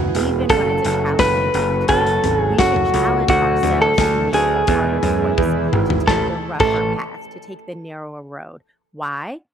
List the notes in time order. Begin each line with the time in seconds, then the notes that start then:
Already playing: E3 G#3 B3 E4 F#4 G#4 B4
0.15 E1 B3 E4 G#4, closed hi-hat
0.49 F#1 C#3 F#3 A3 C#4 F#4 A4, kick, closed hi-hat
0.84 F#1 C#4 F#4 B4, closed hi-hat
1.19 F#1 C#4 F#4 A4 B4, kick, snare, closed hi-hat
1.54 F#1 C#4 F#4 B4, closed hi-hat
1.88 F#1 C#4 F#4 A4 B4, kick, closed hi-hat
2.07 closed hi-hat
2.24 G#1 C#4 F#4 A4, closed hi-hat, floor tom
2.39 G#4
2.58 F#1 C#4 F#4 A4, kick, snare, closed hi-hat
2.76 floor tom
2.94 C#2 C#4 F#4 A4, closed hi-hat
3.28 D2 A2 D3 D4 F#4 A4, kick, closed hi-hat
3.63 D2 D4 F#4 A4, closed hi-hat, floor tom
3.82 A4
3.98 D2 D4 F#4 G#5, kick, snare, closed hi-hat
4.33 D2 D4 F#4 G#4 B4, closed hi-hat
4.67 E2 B2 E3 G#3 B3 E4 G#4, kick, closed hi-hat
5.03 F#2 B3 E4 B4, closed hi-hat, floor tom
5.38 E2 B3 E4 G#4, kick, high tom
5.73 G#1 B3 E4 G#4, mid tom
5.90 floor tom
6.08 A1 C#3 E3 A3 C#4 E4 A4, kick, snare
6.60 A1 E3 A3 C#4 A4, kick, crash